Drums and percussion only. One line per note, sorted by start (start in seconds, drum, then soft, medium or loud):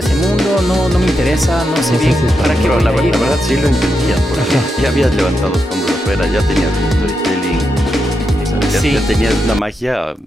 0.06 kick loud
0.06 closed hi-hat loud
0.06 closed hi-hat medium
0.15 closed hi-hat soft
0.21 closed hi-hat medium
0.21 shaker medium
0.40 snare loud
0.40 closed hi-hat loud
0.40 closed hi-hat medium
0.49 closed hi-hat soft
0.56 kick medium
0.56 snare medium
0.56 closed hi-hat medium
0.56 open hi-hat medium
0.56 shaker medium
0.74 snare soft
0.74 closed hi-hat medium
0.91 kick loud
0.91 closed hi-hat medium
0.91 shaker medium
1.00 snare soft
1.09 snare loud
1.09 closed hi-hat loud
1.09 closed hi-hat medium
1.26 snare soft
1.26 closed hi-hat medium
1.26 open hi-hat medium
1.26 shaker medium
1.34 snare soft
1.34 closed hi-hat soft
1.42 kick loud
1.42 closed hi-hat medium
1.60 closed hi-hat medium
1.60 shaker medium
1.69 closed hi-hat soft
1.77 snare loud
1.77 closed hi-hat loud
1.94 closed hi-hat medium
1.94 open hi-hat medium
1.94 shaker medium
2.04 snare medium
2.11 closed hi-hat medium
2.29 kick loud
2.29 snare loud
2.29 closed hi-hat medium
2.29 shaker medium
2.38 snare loud
2.38 snare soft
2.38 closed hi-hat medium
2.45 snare loud
2.45 closed hi-hat medium
2.45 closed hi-hat loud
2.54 snare loud
2.54 closed hi-hat medium
2.63 closed hi-hat medium
2.63 open hi-hat medium
2.63 shaker medium
2.72 snare soft
2.72 closed hi-hat medium
2.80 kick loud
2.80 closed hi-hat loud
2.80 closed hi-hat medium
2.89 closed hi-hat soft
2.97 closed hi-hat medium
2.97 shaker medium
3.14 snare loud
3.14 closed hi-hat medium
3.23 closed hi-hat soft
3.31 kick medium
3.31 snare soft
3.31 closed hi-hat medium
3.31 open hi-hat medium
3.31 shaker medium
3.49 snare soft
3.49 closed hi-hat medium
3.65 kick loud
3.65 closed hi-hat medium
3.65 shaker medium
3.74 snare soft
3.83 snare loud
3.83 closed hi-hat loud
4.00 snare soft
4.00 closed hi-hat medium
4.00 open hi-hat medium
4.00 shaker medium
4.09 snare soft
4.09 closed hi-hat soft
4.16 kick loud
4.16 closed hi-hat loud
4.16 closed hi-hat medium
4.34 closed hi-hat medium
4.34 shaker medium
4.43 closed hi-hat soft
4.51 snare loud
4.51 closed hi-hat medium
4.69 closed hi-hat medium
4.69 open hi-hat medium
4.69 shaker medium
4.78 snare medium
4.86 closed hi-hat medium
4.86 closed hi-hat loud
5.02 kick loud
5.02 snare soft
5.02 closed hi-hat medium
5.02 shaker medium
5.12 snare soft
5.12 closed hi-hat soft
5.20 snare loud
5.20 closed hi-hat medium
5.29 closed hi-hat soft
5.37 closed hi-hat medium
5.37 open hi-hat medium
5.37 shaker medium
5.46 snare soft
5.54 kick loud
5.54 closed hi-hat medium
5.63 closed hi-hat soft
5.71 closed hi-hat medium
5.71 shaker medium
5.88 snare loud
5.88 closed hi-hat loud
5.88 closed hi-hat medium
5.97 closed hi-hat soft
6.05 kick medium
6.05 closed hi-hat medium
6.05 open hi-hat medium
6.05 shaker medium
6.23 snare soft
6.23 closed hi-hat medium
6.40 kick loud
6.40 closed hi-hat medium
6.40 shaker medium
6.50 snare soft
6.57 snare loud
6.57 closed hi-hat medium
6.74 snare soft
6.74 closed hi-hat medium
6.74 open hi-hat medium
6.74 shaker medium
6.83 snare soft
6.83 closed hi-hat soft
6.91 kick loud
6.91 closed hi-hat medium
7.09 closed hi-hat medium
7.09 shaker medium
7.18 closed hi-hat soft
7.25 snare loud
7.25 closed hi-hat loud
7.25 closed hi-hat medium
7.42 snare medium
7.42 closed hi-hat medium
7.42 open hi-hat medium
7.42 shaker medium
7.52 snare medium
7.60 closed hi-hat medium
7.60 closed hi-hat loud
7.76 kick loud
7.76 snare loud
7.76 closed hi-hat medium
7.76 shaker medium
7.86 snare loud
7.86 snare soft
7.86 closed hi-hat medium
7.94 snare loud
7.94 closed hi-hat medium
8.03 snare loud
8.03 closed hi-hat medium
8.11 closed hi-hat medium
8.11 open hi-hat medium
8.11 shaker medium
8.20 snare soft
8.20 closed hi-hat medium
8.29 kick loud
8.29 closed hi-hat medium
8.29 closed hi-hat loud
8.38 closed hi-hat soft
8.46 closed hi-hat medium
8.46 shaker medium
8.62 snare loud
8.62 closed hi-hat loud
8.80 kick medium
8.80 snare soft
8.80 closed hi-hat medium
8.80 open hi-hat medium
8.80 shaker medium
8.97 snare soft
8.97 closed hi-hat medium
9.14 kick loud
9.14 closed hi-hat medium
9.14 shaker medium
9.23 snare soft
9.31 snare loud
9.31 closed hi-hat loud
9.48 snare loud
9.48 closed hi-hat medium
9.48 open hi-hat medium
9.48 shaker medium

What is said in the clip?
ese mundo, no, no me interesa, no sé No sé bien si es para para qué Pero voy la, a ir. la ¿no? verdad sí lo entendías, porque ya habías levantado fondos afuera, ya tenías un storytelling, o sea, ya, Sí. ya tenías una magia